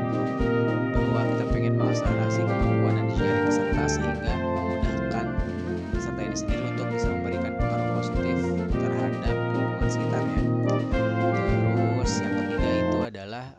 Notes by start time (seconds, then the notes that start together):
Already playing: A#2 C3 D#3 G3 C4 G4 D#5
0.12 G3 C4 D#4, snare
0.26 snare
0.38 A#2 A#3 A#4, concert bass drum, snare
0.67 G3 C4 D#4, snare
0.95 A#2 A#3 A#4, concert bass drum, snare
1.24 G3 C4 D#4
1.50 A#2, concert bass drum, snare
1.78 G3 C4 D4 D#4 D5
1.92 snare
2.05 A2 C3 F3 C4 C5 F5, concert bass drum, snare, crash
2.33 F3 C4 F4, snare
2.47 G3 G4, snare
2.61 A2, concert bass drum, snare
2.89 F3 A3 C4 F4 A4, snare
3.16 G2 D3 G3 A#3 D4 A#4 G5, concert bass drum, snare
3.45 A#3 D4
3.72 D2 A3 A4, concert bass drum, snare
3.99 G3 A#3 D4 G4
4.14 snare
4.27 F2 F3 A3 C4 C5 A5, concert bass drum, snare
4.55 F3 A3 F4, snare
4.69 snare
4.83 C2 F4, concert bass drum, snare
5.11 F3 A3 F4, snare
5.25 D4
5.38 F2, concert bass drum, snare
5.65 F3 A3 D#4 F4
5.93 C2 F4, concert bass drum, snare
6.21 F3 A3 D#4 F4 D#5
6.48 A#2 F3 A#3 D4 D5 F5, concert bass drum, snare, crash
6.76 F3 A#3 F4, snare
6.90 A#3 A#4, snare
7.04 F2, concert bass drum, snare
7.31 F3 A#3 C4 F4 C5, snare
7.59 A#2 D4 D5, concert bass drum, snare
7.88 F3 A#3 F4
8.14 F2 C4 C5, concert bass drum, snare
8.43 F3 A#3 F4 A#4
8.56 A3 A4, snare
8.70 A#2 G3 C4 G4 D#5, concert bass drum, snare
8.98 G3 C4 D#4, snare
9.12 snare
9.26 A#2 A#3 A#4, concert bass drum, snare
9.53 G3 C4 D#4, snare
9.80 A#2 D#3 A#3 A#4, concert bass drum, snare
10.10 G3 C4 D#4
10.36 A#2, concert bass drum, snare
10.64 G3 C4 D4 D#4 D5
10.78 snare
10.92 A2 F3 C4 C5 F5, concert bass drum, snare, crash
11.19 F3 C4 F4, snare
11.33 G3 G4, snare
11.48 A2, concert bass drum, snare
11.75 F3 A3 C4 F4 A4, snare
12.03 G2 A#3 D4 A#4 G5, concert bass drum, snare
12.31 A#3 D4
12.58 F2 A3 C4 D#4 C5 A5, concert bass drum, snare
12.86 A3 D#4 F4
13.00 snare